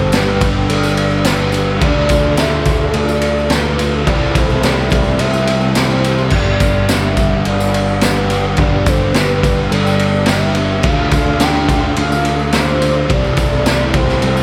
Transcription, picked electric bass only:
0, 0, Header, 1, 2, 480
1, 0, Start_track
1, 0, Tempo, 563910
1, 1551, Time_signature, 4, 2, 24, 8
1, 12282, End_track
2, 0, Start_track
2, 0, Title_t, "Picked electric bass"
2, 0, Program_c, 0, 34
2, 0, Note_on_c, 0, 31, 117
2, 559, Note_off_c, 0, 31, 0
2, 587, Note_on_c, 0, 31, 90
2, 1514, Note_off_c, 0, 31, 0
2, 1543, Note_on_c, 0, 38, 120
2, 2472, Note_off_c, 0, 38, 0
2, 2504, Note_on_c, 0, 38, 101
2, 3432, Note_off_c, 0, 38, 0
2, 3469, Note_on_c, 0, 36, 105
2, 4395, Note_off_c, 0, 36, 0
2, 4426, Note_on_c, 0, 36, 97
2, 5353, Note_off_c, 0, 36, 0
2, 5375, Note_on_c, 0, 31, 122
2, 6309, Note_off_c, 0, 31, 0
2, 6346, Note_on_c, 0, 31, 87
2, 7274, Note_off_c, 0, 31, 0
2, 7309, Note_on_c, 0, 31, 106
2, 8236, Note_off_c, 0, 31, 0
2, 8272, Note_on_c, 0, 31, 100
2, 9197, Note_off_c, 0, 31, 0
2, 9226, Note_on_c, 0, 38, 116
2, 10154, Note_off_c, 0, 38, 0
2, 10190, Note_on_c, 0, 38, 90
2, 11116, Note_off_c, 0, 38, 0
2, 11149, Note_on_c, 0, 36, 113
2, 12076, Note_off_c, 0, 36, 0
2, 12112, Note_on_c, 0, 36, 102
2, 12282, Note_off_c, 0, 36, 0
2, 12282, End_track
0, 0, End_of_file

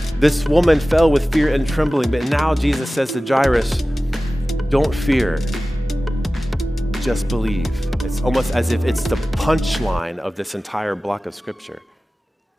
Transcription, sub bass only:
0, 0, Header, 1, 2, 480
1, 0, Start_track
1, 0, Key_signature, 1, "minor"
1, 0, Tempo, 350877
1, 867, Time_signature, 4, 2, 24, 8
1, 13673, End_track
2, 0, Start_track
2, 0, Title_t, "Sub bass"
2, 0, Program_c, 0, 38
2, 150, Note_on_c, 0, 28, 92
2, 853, Note_off_c, 0, 28, 0
2, 865, Note_on_c, 0, 28, 100
2, 1570, Note_off_c, 0, 28, 0
2, 1586, Note_on_c, 0, 28, 95
2, 2530, Note_off_c, 0, 28, 0
2, 3266, Note_on_c, 0, 35, 100
2, 3746, Note_off_c, 0, 35, 0
2, 4706, Note_on_c, 0, 28, 98
2, 5411, Note_off_c, 0, 28, 0
2, 5422, Note_on_c, 0, 28, 99
2, 6368, Note_off_c, 0, 28, 0
2, 6387, Note_on_c, 0, 28, 92
2, 7811, Note_off_c, 0, 28, 0
2, 7828, Note_on_c, 0, 28, 99
2, 8532, Note_off_c, 0, 28, 0
2, 8546, Note_on_c, 0, 28, 99
2, 9250, Note_off_c, 0, 28, 0
2, 9267, Note_on_c, 0, 28, 96
2, 10211, Note_off_c, 0, 28, 0
2, 10227, Note_on_c, 0, 28, 97
2, 11651, Note_off_c, 0, 28, 0
2, 11666, Note_on_c, 0, 40, 100
2, 12371, Note_off_c, 0, 40, 0
2, 12387, Note_on_c, 0, 28, 99
2, 13091, Note_off_c, 0, 28, 0
2, 13104, Note_on_c, 0, 28, 93
2, 13673, Note_off_c, 0, 28, 0
2, 13673, End_track
0, 0, End_of_file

